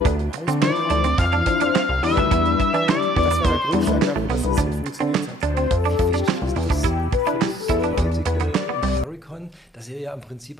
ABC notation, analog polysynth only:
X:1
M:4/4
L:1/16
Q:1/4=106
K:Ddor
V:1 name="Analog polysynth"
z4 [F,DEc]3 z3 [F,DEc]3 z [G,DEB]2- | [G,DEB]3 z [G,DEd]3 z3 [G,DEB]3 z2 [G,DEB] | z6 c2 (3A2 A2 G2 F2 E2 | G2 B2 (3G2 A2 B2 d2 B2 d4 |]